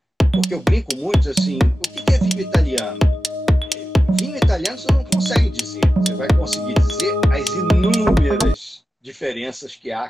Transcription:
0.20 8.54 G#3 medium
0.20 kick loud
0.34 high conga medium
0.34 claves medium
0.44 8.54 D#5 medium
0.44 closed hi-hat medium
0.53 8.54 D#6 medium
0.67 kick loud
0.73 8.54 G#4 medium
0.90 closed hi-hat medium
1.14 kick loud
1.14 claves medium
1.37 closed hi-hat medium
1.37 high conga medium
1.61 kick loud
1.84 closed hi-hat medium
1.98 claves medium
2.08 kick loud
2.21 high conga medium
2.31 closed hi-hat medium
2.54 kick loud
2.78 closed hi-hat medium
2.78 claves medium
3.01 kick loud
3.25 closed hi-hat medium
3.48 kick loud
3.62 claves medium
3.72 closed hi-hat medium
3.95 kick loud
4.09 high conga medium
4.19 closed hi-hat medium
4.42 kick loud
4.42 claves medium
4.65 closed hi-hat medium
4.89 kick loud
5.12 closed hi-hat medium
5.12 high conga medium
5.26 claves medium
5.36 kick loud
5.59 closed hi-hat medium
5.83 kick loud
5.96 high conga medium
6.06 closed hi-hat medium
6.06 claves medium
6.29 kick loud
6.53 closed hi-hat medium
6.76 kick loud
6.90 claves medium
7.00 closed hi-hat medium
7.23 kick loud
7.47 closed hi-hat medium
7.70 7.75 G#3 medium
7.70 kick loud
7.84 high conga medium
7.84 claves medium
7.94 closed hi-hat medium
8.07 8.22 G#1 loud
8.07 8.13 G#3 medium
8.17 kick loud
8.30 8.34 G#3 medium
8.40 8.50 G#1 medium
8.40 closed hi-hat medium

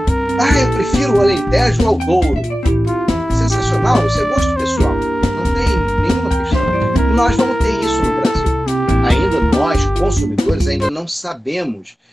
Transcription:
0.00 0.45 A#3 medium
0.00 0.46 D4 medium
0.00 0.47 E4 medium
0.00 0.11 A4 medium
0.07 0.44 G2 medium
0.07 0.23 C4 medium
0.07 0.51 A#4 medium
0.07 kick medium
0.07 closed hi-hat medium
0.29 0.45 C4 medium
0.29 closed hi-hat soft
0.49 0.69 A#1 medium
0.49 2.60 A#3 medium
0.49 2.61 D4 soft
0.49 0.82 E4 medium
0.49 2.62 G4 medium
0.49 kick medium
0.49 closed hi-hat medium
0.53 0.97 A4 medium
0.72 closed hi-hat soft
0.93 1.16 A#2 medium
0.93 1.09 D4 medium
0.93 1.80 G4 medium
0.93 snare medium
0.93 closed hi-hat medium
1.15 1.33 E1 medium
1.15 1.31 C4 medium
1.15 closed hi-hat medium
1.36 1.68 D4 medium
1.36 closed hi-hat medium
1.47 1.65 A#1 medium
1.58 closed hi-hat soft
1.69 1.78 A#2 medium
1.79 2.26 E2 medium
1.79 2.11 C4 medium
1.79 snare medium
1.79 closed hi-hat medium
2.00 2.20 G5 medium
2.00 closed hi-hat medium
2.22 2.38 D4 medium
2.22 2.35 F5 medium
2.22 kick medium
2.22 closed hi-hat medium
2.33 2.51 A#2 medium
2.33 2.49 E5 medium
2.44 2.60 F4 medium
2.44 closed hi-hat medium
2.50 2.64 D5 medium
2.63 2.84 A1 medium
2.63 4.75 C4 medium
2.63 4.76 E4 medium
2.63 2.81 E4 medium
2.63 4.77 G4 medium
2.63 kick medium
2.63 closed hi-hat medium
2.86 3.03 E4 medium
2.86 3.10 F4 medium
2.86 closed hi-hat medium
3.08 3.17 E2 medium
3.08 3.24 E4 medium
3.08 3.49 E4 medium
3.08 snare medium
3.08 closed hi-hat medium
3.30 3.57 A1 medium
3.30 3.46 C4 medium
3.30 snare soft
3.30 closed hi-hat medium
3.50 3.67 E4 medium
3.50 3.94 G4 medium
3.50 closed hi-hat medium
3.61 3.80 A1 medium
3.72 4.04 E4 medium
3.72 closed hi-hat soft
3.82 4.10 A1 medium
3.92 4.58 D5 medium
3.92 snare medium
3.92 closed hi-hat medium
4.14 4.24 D2 medium
4.14 4.31 D4 medium
4.14 closed hi-hat medium
4.36 4.75 E2 medium
4.36 4.52 C4 medium
4.36 kick medium
4.36 closed hi-hat medium
4.56 4.74 C4 medium
4.56 4.79 C5 medium
4.56 closed hi-hat medium
4.77 4.99 G1 medium
4.77 6.48 A#3 soft
4.77 6.48 D4 soft
4.77 5.12 E4 medium
4.77 6.49 G4 medium
4.77 6.51 A#4 medium
4.77 kick medium
4.77 closed hi-hat medium
5.02 closed hi-hat soft
5.22 5.46 G2 medium
5.22 5.39 D4 medium
5.22 snare loud
5.22 closed hi-hat medium
5.44 5.63 E1 medium
5.44 5.60 C4 medium
5.44 kick medium
5.44 snare soft
5.44 closed hi-hat medium
5.66 5.98 D4 medium
5.66 kick medium
5.66 closed hi-hat medium
5.77 5.95 G1 medium
5.88 closed hi-hat soft
5.98 6.07 G2 medium
6.09 6.55 E2 medium
6.09 6.42 C4 medium
6.09 snare medium
6.09 closed hi-hat medium
6.31 6.51 G5 soft
6.31 kick medium
6.31 closed hi-hat medium
6.50 6.92 A#3 soft
6.50 6.94 D4 soft
6.50 6.68 D4 medium
6.50 6.95 G4 medium
6.50 6.93 C5 medium
6.50 6.72 E5 soft
6.50 kick medium
6.50 snare soft
6.63 6.82 G2 medium
6.67 mid tom soft
6.73 6.90 E4 medium
6.73 6.94 D5 medium
6.82 floor tom medium
6.93 7.14 C2 medium
6.93 8.84 A#3 medium
6.93 7.11 C4 medium
6.93 8.85 D4 soft
6.93 8.85 E4 medium
6.93 7.36 A#4 medium
6.93 kick loud
6.93 closed hi-hat medium
7.17 7.49 E4 medium
7.17 closed hi-hat medium
7.28 7.46 G2 medium
7.38 7.84 A#4 medium
7.38 snare loud
7.38 closed hi-hat medium
7.60 7.97 C2 medium
7.60 7.76 G4 medium
7.60 kick medium
7.60 closed hi-hat medium
7.82 7.98 E4 medium
7.82 8.24 A4 medium
7.82 closed hi-hat medium
8.02 8.21 C3 medium
8.02 8.19 D4 medium
8.02 closed hi-hat medium
8.24 8.40 E4 medium
8.24 8.69 A4 medium
8.24 snare loud
8.24 closed hi-hat medium
8.35 8.81 C3 medium
8.45 8.62 E4 medium
8.45 kick medium
8.45 closed hi-hat medium
8.67 8.83 C4 medium
8.67 9.12 G4 medium
8.67 snare soft
8.67 closed hi-hat medium
8.88 8.98 A1 medium
8.88 9.07 A#3 soft
8.88 9.21 C4 medium
8.88 9.10 D4 soft
8.88 9.10 E4 soft
8.88 closed hi-hat medium
9.08 9.29 G1 medium
9.08 10.89 A#3 medium
9.08 10.89 F4 soft
9.08 9.54 A#4 medium
9.08 10.89 A#4 medium
9.08 kick loud
9.08 closed hi-hat medium
9.31 9.47 E4 medium
9.31 snare soft
9.31 closed hi-hat medium
9.42 9.60 D2 medium
9.53 9.85 D4 medium
9.53 10.17 G4 medium
9.53 snare medium
9.53 closed hi-hat medium
9.74 10.12 G1 medium
9.74 kick medium
9.74 closed hi-hat medium
9.96 10.12 F4 medium
9.96 closed hi-hat medium
10.17 10.35 G2 medium
10.17 10.33 D4 medium
10.17 closed hi-hat medium
10.38 10.54 E4 medium
10.38 snare medium
10.38 closed hi-hat medium
10.49 10.89 G2 medium
10.60 10.89 F4 medium
10.60 kick medium
10.60 closed hi-hat medium
10.82 10.89 C5 medium
10.82 closed hi-hat medium

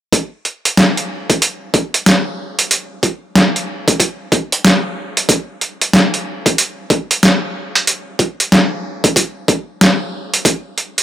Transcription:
0.13 kick loud
0.13 closed hi-hat medium
0.45 closed hi-hat soft
0.65 closed hi-hat soft
0.77 snare loud
0.77 closed hi-hat medium
0.97 closed hi-hat soft
1.30 kick loud
1.30 closed hi-hat soft
1.42 closed hi-hat medium
1.74 kick medium
1.74 closed hi-hat soft
1.94 closed hi-hat soft
2.06 snare loud
2.06 closed hi-hat medium
2.59 closed hi-hat medium
2.71 closed hi-hat medium
3.03 kick medium
3.03 closed hi-hat soft
3.35 snare loud
3.35 closed hi-hat medium
3.56 closed hi-hat soft
3.88 kick loud
3.88 closed hi-hat soft
4.00 kick medium
4.00 closed hi-hat medium
4.32 kick loud
4.32 closed hi-hat soft
4.52 closed hi-hat medium
4.65 snare loud
4.65 closed hi-hat medium
5.17 closed hi-hat medium
5.29 kick loud
5.29 closed hi-hat medium
5.61 closed hi-hat soft
5.81 closed hi-hat soft
5.93 snare loud
5.93 closed hi-hat medium
6.14 closed hi-hat soft
6.46 kick loud
6.46 closed hi-hat soft
6.58 closed hi-hat medium
6.90 kick loud
6.90 closed hi-hat soft
7.11 closed hi-hat soft
7.23 snare loud
7.23 closed hi-hat medium
7.75 closed hi-hat medium
7.87 closed hi-hat medium
8.19 kick medium
8.19 closed hi-hat soft
8.40 closed hi-hat soft
8.52 snare loud
8.52 closed hi-hat medium
9.04 kick loud
9.04 closed hi-hat soft
9.16 kick medium
9.16 closed hi-hat medium
9.48 kick loud
9.48 closed hi-hat soft
9.81 snare loud
9.81 closed hi-hat medium
10.34 closed hi-hat soft
10.45 kick loud
10.45 closed hi-hat medium
10.78 closed hi-hat soft
10.98 closed hi-hat soft

